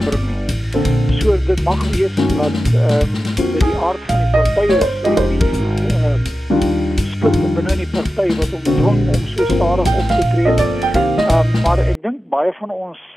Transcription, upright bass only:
0.00 0.12 F#1 medium
0.12 0.48 G1 medium
0.49 0.84 A1 medium
0.85 1.20 A#1 medium
1.21 1.56 C2 medium
1.57 1.92 D2 medium
1.93 2.28 G2 medium
2.29 2.64 F#2 medium
2.65 3.00 A#2 medium
3.01 3.36 G#2 medium
3.37 3.72 F2 medium
3.73 4.08 C#2 medium
4.09 4.44 A#1 medium
4.45 4.81 G#1 medium
4.82 5.17 G1 medium
5.17 5.52 F1 medium
5.53 5.88 G#1 medium
5.89 6.25 A#1 medium
6.26 6.61 C#2 medium
6.62 6.97 D#2 medium
6.98 7.33 G2 medium
7.33 7.69 F2 medium
7.69 8.05 D#2 medium
8.05 8.41 D2 medium
8.41 8.77 C2 medium
8.77 9.13 A#1 medium
9.14 9.49 G#1 medium
9.49 9.85 G1 medium
9.85 10.21 A1 medium
10.22 10.57 A#1 medium
10.58 10.93 G1 medium
10.94 11.16 C2 medium
11.17 muted upright bass stroke soft
11.30 11.65 A#1 medium
11.66 11.95 B1 medium

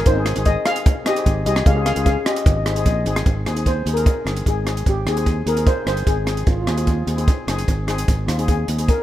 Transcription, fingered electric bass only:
0.06 0.35 G#1 loud
0.37 0.55 G#1 medium
1.26 1.45 G#1 medium
1.46 1.65 C2 medium
1.66 1.95 C#2 loud
1.96 2.15 C#2 medium
2.46 2.84 G#1 medium
2.86 3.04 A#1 medium
3.06 3.24 G#1 medium
3.26 3.45 G#1 medium
3.46 3.84 D#2 medium
3.86 4.05 D#2 medium
4.25 4.45 G1 medium
4.46 4.84 G#1 medium
4.86 5.06 G#1 medium
5.06 5.44 D#2 medium
5.46 5.66 D#2 medium
5.86 6.06 G1 medium
6.07 6.45 G#1 medium
6.47 6.66 G#1 medium
6.67 7.05 D#2 medium
7.07 7.26 D#2 medium
7.47 7.67 F#1 medium
7.68 8.06 G#1 medium
8.08 8.27 G#1 medium
8.28 8.66 D#2 medium
8.68 8.87 D#2 medium

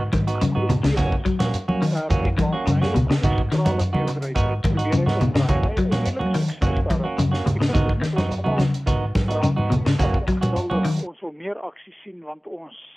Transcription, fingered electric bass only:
0.00 0.10 G#2 medium
0.14 0.39 G#2 medium
0.57 0.82 G#2 medium
0.84 0.96 C#2 medium
0.98 1.11 F#2 medium
1.26 muted fingered electric bass stroke soft
1.40 1.53 A#2 medium
1.69 1.94 F#3 medium
2.11 2.36 F#2 medium
2.67 2.92 F#2 medium
2.95 3.09 C#2 medium
3.23 3.49 G#2 medium
3.66 3.92 F#2 medium
3.95 4.32 C#3 medium
4.36 4.62 G#2 medium
4.64 4.90 G#2 medium
5.07 5.32 G#2 medium
5.35 5.47 G#2 medium
5.49 5.62 F#2 medium
5.77 muted fingered electric bass stroke soft
5.92 6.04 A#2 medium
6.20 6.46 F#3 medium
6.62 6.87 F#2 medium
7.18 7.43 F#2 medium
7.46 7.71 G#2 medium
7.75 8.00 G#2 medium
8.17 8.43 F#2 medium
8.45 8.83 C#3 medium
8.87 9.13 G#2 medium
9.15 9.41 G#2 medium
9.59 9.84 G#2 medium
9.86 9.98 G#2 medium
10.00 10.13 F#2 medium
10.28 muted fingered electric bass stroke soft
10.44 10.55 A#2 medium
10.72 10.97 F#3 medium

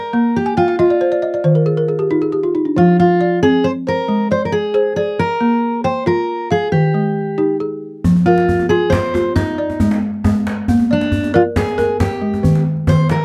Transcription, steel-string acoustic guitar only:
0.00 0.36 A#4 medium
0.36 0.56 G4 medium
0.57 0.78 F4 medium
0.79 2.51 F4 medium
2.78 2.98 F4 medium
3.00 3.42 F4 medium
3.43 3.65 G#4 loud
3.64 3.70 C5 medium
3.88 4.28 A#4 medium
4.31 4.45 C5 medium
4.45 4.52 A#4 medium
4.52 4.95 G#4 medium
4.96 5.19 G#4 medium
5.19 5.84 A#4 medium
5.84 6.05 C5 medium
6.07 6.48 A#4 medium
6.51 6.72 G#4 medium
6.72 7.56 G4 medium
8.26 8.69 F4 medium
8.69 8.92 G#4 medium
8.90 9.32 C5 medium
9.36 9.98 D#4 medium
10.93 11.35 D4 medium
11.35 11.41 F4 medium
11.57 12.00 G#4 medium
12.01 12.62 G4 medium
12.89 13.09 C5 loud
13.11 13.25 A#4 medium

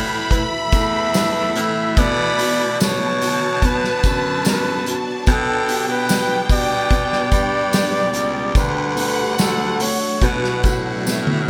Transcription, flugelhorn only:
0.32 2.00 E5 loud
1.99 2.81 D5 loud
2.82 3.67 C#5 medium
3.65 4.46 B4 loud
4.48 5.04 B4 loud
5.30 5.86 A4 medium
5.91 6.47 B4 medium
6.53 8.59 D5 loud
8.58 9.39 B4 medium
9.40 9.84 A4 medium
9.82 10.26 C#5 medium
10.25 11.07 B4 medium

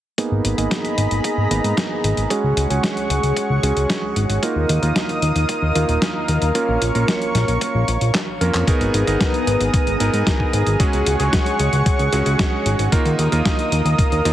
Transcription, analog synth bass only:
0.31 0.41 G#1 medium
0.44 0.54 G#1 medium
0.58 0.68 G#1 medium
0.98 1.07 G#1 medium
1.11 1.21 G#1 medium
1.37 1.47 G#1 medium
1.51 1.60 G#1 medium
1.64 1.74 G#2 medium
2.04 2.14 G#1 medium
2.17 2.27 G#1 medium
2.44 2.53 C#2 medium
2.57 2.67 C#2 medium
2.70 2.80 C#2 medium
3.10 3.20 C#2 medium
3.23 3.33 C#2 medium
3.50 3.59 C#2 medium
3.63 3.73 C#2 medium
3.76 3.86 C#2 medium
4.16 4.26 G#1 medium
4.29 4.39 G#1 medium
4.56 4.66 D#2 medium
4.69 4.79 D#2 medium
4.83 4.92 D#2 medium
5.22 5.32 D#2 medium
5.36 5.45 D#2 medium
5.62 5.72 D#2 medium
5.75 5.85 D#2 medium
5.89 5.98 D#1 medium
6.29 6.38 D#2 medium
6.42 6.52 D#2 medium
6.69 6.78 A#1 medium
6.82 6.91 A#1 medium
6.95 7.05 A#1 medium
7.35 7.45 A#1 medium
7.48 7.58 A#1 medium
7.75 7.84 A#1 medium
7.88 7.98 A#1 medium
8.01 8.11 A#1 medium
8.41 8.51 F2 medium
8.54 8.64 F2 medium
8.81 8.91 G#1 medium
8.94 9.04 G#1 medium
9.07 9.17 G#1 medium
9.47 9.57 G#1 loud
9.60 9.70 G#1 medium
9.87 9.97 G#1 medium
10.00 10.10 G#1 medium
10.13 10.23 G#2 medium
10.53 10.63 G#1 medium
10.67 10.76 G#1 medium
10.93 11.03 C#2 medium
11.06 11.16 C#2 medium
11.20 11.29 C#2 medium
11.60 11.69 C#2 medium
11.73 11.83 C#2 medium
11.99 12.09 C#2 medium
12.13 12.22 C#2 medium
12.26 12.36 C#2 medium
12.66 12.75 G#1 medium
12.79 12.89 G#1 medium
13.06 13.15 D#2 medium
13.19 13.29 D#2 loud
13.32 13.42 D#2 medium
13.72 13.82 D#2 medium
13.85 13.95 D#2 medium
14.12 14.21 D#2 medium
14.25 14.33 D#2 medium

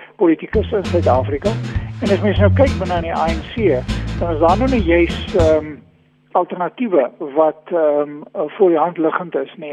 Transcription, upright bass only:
0.54 0.83 E2 medium
0.84 1.14 F#2 medium
1.14 1.31 G#2 medium
1.33 muted upright bass stroke soft
1.45 1.75 B2 medium
1.75 2.05 A2 medium
2.05 2.35 G#2 medium
2.36 2.66 F#2 medium
2.66 2.96 E2 loud
2.97 3.26 D#2 medium
3.27 3.44 C#2 medium
3.45 muted upright bass stroke soft
3.58 3.87 B1 medium
3.87 4.17 A1 medium
4.18 4.47 G#1 medium
4.48 4.78 B1 medium
4.78 5.08 C#2 medium
5.09 5.26 D#2 loud
5.28 muted upright bass stroke soft
5.39 5.56 E2 medium

